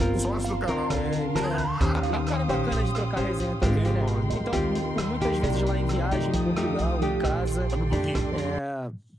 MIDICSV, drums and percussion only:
0, 0, Header, 1, 2, 480
1, 0, Start_track
1, 0, Time_signature, 4, 2, 24, 8
1, 0, Key_signature, -2, "minor"
1, 0, Tempo, 453172
1, 9095, End_track
2, 0, Start_track
2, 0, Title_t, "Drums"
2, 0, Note_on_c, 9, 37, 50
2, 0, Note_on_c, 9, 42, 51
2, 102, Note_off_c, 9, 37, 0
2, 102, Note_off_c, 9, 42, 0
2, 237, Note_on_c, 9, 42, 38
2, 343, Note_off_c, 9, 42, 0
2, 479, Note_on_c, 9, 42, 39
2, 585, Note_off_c, 9, 42, 0
2, 714, Note_on_c, 9, 36, 22
2, 715, Note_on_c, 9, 42, 36
2, 820, Note_off_c, 9, 36, 0
2, 821, Note_off_c, 9, 42, 0
2, 954, Note_on_c, 9, 37, 56
2, 954, Note_on_c, 9, 42, 59
2, 955, Note_on_c, 9, 36, 52
2, 1060, Note_off_c, 9, 37, 0
2, 1060, Note_off_c, 9, 42, 0
2, 1061, Note_off_c, 9, 36, 0
2, 1190, Note_on_c, 9, 42, 41
2, 1296, Note_off_c, 9, 42, 0
2, 1435, Note_on_c, 9, 37, 56
2, 1435, Note_on_c, 9, 42, 45
2, 1541, Note_off_c, 9, 37, 0
2, 1541, Note_off_c, 9, 42, 0
2, 1673, Note_on_c, 9, 36, 20
2, 1673, Note_on_c, 9, 42, 35
2, 1779, Note_off_c, 9, 36, 0
2, 1779, Note_off_c, 9, 42, 0
2, 1913, Note_on_c, 9, 42, 61
2, 1915, Note_on_c, 9, 36, 59
2, 2019, Note_off_c, 9, 42, 0
2, 2020, Note_off_c, 9, 36, 0
2, 2153, Note_on_c, 9, 42, 35
2, 2259, Note_off_c, 9, 42, 0
2, 2399, Note_on_c, 9, 37, 52
2, 2399, Note_on_c, 9, 42, 36
2, 2504, Note_off_c, 9, 37, 0
2, 2504, Note_off_c, 9, 42, 0
2, 2636, Note_on_c, 9, 36, 22
2, 2639, Note_on_c, 9, 42, 36
2, 2741, Note_off_c, 9, 36, 0
2, 2745, Note_off_c, 9, 42, 0
2, 2876, Note_on_c, 9, 36, 48
2, 2879, Note_on_c, 9, 42, 47
2, 2982, Note_off_c, 9, 36, 0
2, 2985, Note_off_c, 9, 42, 0
2, 3122, Note_on_c, 9, 37, 55
2, 3122, Note_on_c, 9, 42, 35
2, 3228, Note_off_c, 9, 37, 0
2, 3228, Note_off_c, 9, 42, 0
2, 3355, Note_on_c, 9, 42, 38
2, 3461, Note_off_c, 9, 42, 0
2, 3595, Note_on_c, 9, 36, 24
2, 3598, Note_on_c, 9, 42, 38
2, 3701, Note_off_c, 9, 36, 0
2, 3704, Note_off_c, 9, 42, 0
2, 3834, Note_on_c, 9, 36, 63
2, 3839, Note_on_c, 9, 37, 58
2, 3839, Note_on_c, 9, 42, 51
2, 3940, Note_off_c, 9, 36, 0
2, 3945, Note_off_c, 9, 37, 0
2, 3945, Note_off_c, 9, 42, 0
2, 4074, Note_on_c, 9, 42, 34
2, 4180, Note_off_c, 9, 42, 0
2, 4315, Note_on_c, 9, 42, 32
2, 4421, Note_off_c, 9, 42, 0
2, 4555, Note_on_c, 9, 36, 22
2, 4558, Note_on_c, 9, 42, 42
2, 4660, Note_off_c, 9, 36, 0
2, 4664, Note_off_c, 9, 42, 0
2, 4794, Note_on_c, 9, 36, 54
2, 4794, Note_on_c, 9, 37, 57
2, 4794, Note_on_c, 9, 42, 51
2, 4900, Note_off_c, 9, 36, 0
2, 4900, Note_off_c, 9, 37, 0
2, 4900, Note_off_c, 9, 42, 0
2, 5033, Note_on_c, 9, 42, 43
2, 5139, Note_off_c, 9, 42, 0
2, 5275, Note_on_c, 9, 37, 63
2, 5275, Note_on_c, 9, 42, 45
2, 5381, Note_off_c, 9, 37, 0
2, 5381, Note_off_c, 9, 42, 0
2, 5515, Note_on_c, 9, 36, 21
2, 5521, Note_on_c, 9, 42, 39
2, 5621, Note_off_c, 9, 36, 0
2, 5627, Note_off_c, 9, 42, 0
2, 5755, Note_on_c, 9, 36, 61
2, 5757, Note_on_c, 9, 42, 53
2, 5861, Note_off_c, 9, 36, 0
2, 5863, Note_off_c, 9, 42, 0
2, 5998, Note_on_c, 9, 42, 37
2, 6104, Note_off_c, 9, 42, 0
2, 6239, Note_on_c, 9, 37, 49
2, 6239, Note_on_c, 9, 42, 39
2, 6345, Note_off_c, 9, 37, 0
2, 6345, Note_off_c, 9, 42, 0
2, 6473, Note_on_c, 9, 36, 20
2, 6473, Note_on_c, 9, 42, 40
2, 6579, Note_off_c, 9, 36, 0
2, 6579, Note_off_c, 9, 42, 0
2, 6708, Note_on_c, 9, 42, 58
2, 6713, Note_on_c, 9, 36, 51
2, 6814, Note_off_c, 9, 42, 0
2, 6818, Note_off_c, 9, 36, 0
2, 6951, Note_on_c, 9, 37, 58
2, 6951, Note_on_c, 9, 42, 33
2, 7057, Note_off_c, 9, 37, 0
2, 7057, Note_off_c, 9, 42, 0
2, 7187, Note_on_c, 9, 42, 39
2, 7293, Note_off_c, 9, 42, 0
2, 7431, Note_on_c, 9, 36, 23
2, 7432, Note_on_c, 9, 42, 34
2, 7537, Note_off_c, 9, 36, 0
2, 7538, Note_off_c, 9, 42, 0
2, 7672, Note_on_c, 9, 36, 52
2, 7673, Note_on_c, 9, 37, 55
2, 7673, Note_on_c, 9, 42, 56
2, 7778, Note_off_c, 9, 36, 0
2, 7779, Note_off_c, 9, 37, 0
2, 7779, Note_off_c, 9, 42, 0
2, 7913, Note_on_c, 9, 42, 36
2, 8019, Note_off_c, 9, 42, 0
2, 8150, Note_on_c, 9, 42, 35
2, 8256, Note_off_c, 9, 42, 0
2, 8392, Note_on_c, 9, 36, 18
2, 8395, Note_on_c, 9, 42, 36
2, 8498, Note_off_c, 9, 36, 0
2, 8501, Note_off_c, 9, 42, 0
2, 8630, Note_on_c, 9, 37, 57
2, 8630, Note_on_c, 9, 42, 46
2, 8632, Note_on_c, 9, 36, 55
2, 8736, Note_off_c, 9, 37, 0
2, 8736, Note_off_c, 9, 42, 0
2, 8738, Note_off_c, 9, 36, 0
2, 8874, Note_on_c, 9, 42, 38
2, 8980, Note_off_c, 9, 42, 0
2, 9095, End_track
0, 0, End_of_file